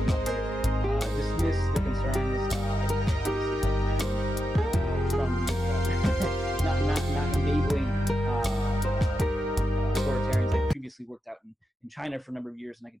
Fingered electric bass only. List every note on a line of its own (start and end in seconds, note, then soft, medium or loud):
0.00 0.60 G#1 medium
0.64 1.34 G#1 medium
1.38 1.73 F1 medium
1.76 2.47 G1 medium
2.51 3.59 G1 loud
3.63 4.70 G1 medium
4.74 5.44 F1 medium
5.48 6.56 F1 loud
6.59 7.29 F1 medium
7.33 7.68 F1 medium
7.70 8.40 G1 loud
8.44 9.53 G1 medium
9.57 10.66 G1 medium